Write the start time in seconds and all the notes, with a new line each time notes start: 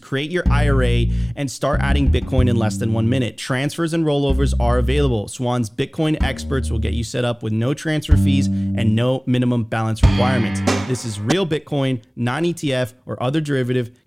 0.46 A#1
1.73 C2
1.89 D2
2.06 D#2
2.22 F#2
2.38 G2
4.29 C2
6.20 D#2
8.11 G2
10.03 G2, kick, crash
10.67 snare, closed hi-hat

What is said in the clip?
Create your IRA and start adding Bitcoin in less than one minute. Transfers and rollovers are available. Swan's Bitcoin experts will get you set up with no transfer fees and no minimum balance requirements. This is real Bitcoin, non ETF or other derivative.